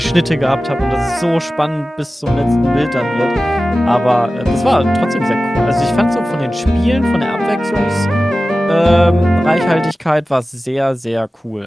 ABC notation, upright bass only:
X:1
M:3/4
L:1/8
Q:"Swing" 1/4=163
K:Eb
V:1 name="Upright bass" clef=bass
B,,,4 B,,,2 | z6 | [K:Bb] B,,,4 z2 | E,,4 z2 |
F,,4 z2 | B,,,4 z2 | E,,4 z2 | G,,4 z2 |
F,,4 z2 |]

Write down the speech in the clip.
Schnitte gehabt habe und dass es so spannend bis zum letzten Bild dann wird. Aber äh, das war trotzdem sehr cool. Also ich fand so von den Spielen, von der Abwechslungsreichhaltigkeit war es sehr, sehr cool.